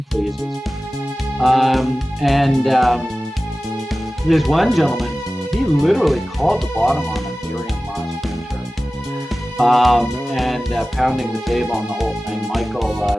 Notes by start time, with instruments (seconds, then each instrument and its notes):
0.11 fingered electric bass C#2, string section G#4 G#5, kick, closed hi-hat
0.27 fingered electric bass C#2, closed hi-hat
0.38 fingered electric bass C#3, closed hi-hat
0.54 closed hi-hat
0.66 fingered electric bass G#1, kick, snare
0.82 closed hi-hat
0.93 fingered electric bass C#3, closed hi-hat
1.08 closed hi-hat
1.19 fingered electric bass C#2, kick, closed hi-hat
1.46 fingered electric bass C#3, closed hi-hat
1.62 closed hi-hat
1.74 fingered electric bass C#3, kick, snare
1.89 closed hi-hat
2.01 fingered electric bass G#1, kick, closed hi-hat
2.16 closed hi-hat
2.27 fingered electric bass A1, string section A4 A5, kick, closed hi-hat
2.43 fingered electric bass A1, closed hi-hat
2.54 fingered electric bass A2, closed hi-hat
2.70 closed hi-hat
2.82 fingered electric bass E2, kick, snare
3.10 fingered electric bass A2, closed hi-hat
3.25 closed hi-hat
3.36 fingered electric bass A1, string section G#4 G#5, kick, closed hi-hat
3.52 closed hi-hat
3.63 fingered electric bass A2, closed hi-hat
3.79 closed hi-hat
3.91 fingered electric bass A2, kick, snare
4.06 closed hi-hat
4.18 fingered electric bass F#1, string section B4 B5, kick, snare, closed hi-hat
4.33 closed hi-hat
4.45 kick, closed hi-hat
4.62 fingered electric bass F#1
4.71 fingered electric bass F#2, closed hi-hat
4.88 closed hi-hat
5.00 fingered electric bass C#2, kick, snare
5.26 fingered electric bass F#2, closed hi-hat
5.41 closed hi-hat
5.53 fingered electric bass F#1, kick, closed hi-hat
5.68 closed hi-hat
5.79 fingered electric bass F#2, string section A4 A5, closed hi-hat
5.95 closed hi-hat
6.07 fingered electric bass F#2, kick, snare
6.22 closed hi-hat
6.34 fingered electric bass E1, string section B4 B5, kick, snare, closed hi-hat
6.50 closed hi-hat
6.62 kick, closed hi-hat
6.77 fingered electric bass E1, closed hi-hat
6.88 fingered electric bass E2, closed hi-hat
7.04 closed hi-hat
7.16 fingered electric bass B1, kick, snare
7.43 fingered electric bass E2, closed hi-hat
7.57 closed hi-hat
7.69 fingered electric bass E1, string section G#4 G#5, kick, closed hi-hat
7.85 closed hi-hat
7.95 fingered electric bass E2, closed hi-hat
8.11 closed hi-hat
8.23 fingered electric bass E2, kick, snare
8.50 fingered electric bass B1, kick, closed hi-hat
8.65 closed hi-hat
8.77 fingered electric bass C#2, string section B4 B5, kick, closed hi-hat
8.93 fingered electric bass C#2, closed hi-hat
9.04 fingered electric bass C#3, closed hi-hat
9.20 closed hi-hat
9.31 fingered electric bass G#1, kick, snare
9.58 fingered electric bass C#3, closed hi-hat
9.73 closed hi-hat
9.85 fingered electric bass C#2, kick, closed hi-hat
10.00 closed hi-hat
10.11 fingered electric bass C#3, closed hi-hat
10.27 closed hi-hat
10.39 fingered electric bass C#3, kick, snare
10.66 fingered electric bass G#1, kick, open hi-hat
10.81 closed hi-hat
10.93 fingered electric bass A1, string section G#4 G#5, kick, closed hi-hat
11.08 fingered electric bass A1, closed hi-hat
11.19 fingered electric bass A2, closed hi-hat
11.35 closed hi-hat
11.47 fingered electric bass E2, kick, snare
11.63 closed hi-hat
11.73 fingered electric bass A2, closed hi-hat
11.89 closed hi-hat
12.01 fingered electric bass A1, kick, closed hi-hat
12.16 closed hi-hat
12.27 fingered electric bass A2, closed hi-hat
12.43 closed hi-hat
12.55 fingered electric bass A2, kick, snare
12.82 fingered electric bass F#1, string section F#4 F#5, kick, open hi-hat
12.97 closed hi-hat
13.09 kick, closed hi-hat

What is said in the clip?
pleases. Um, and um, there's one gentleman, he literally called the bottom on Ethereum last winter um, and uh, pounding the table on the whole thing. Michael, uh,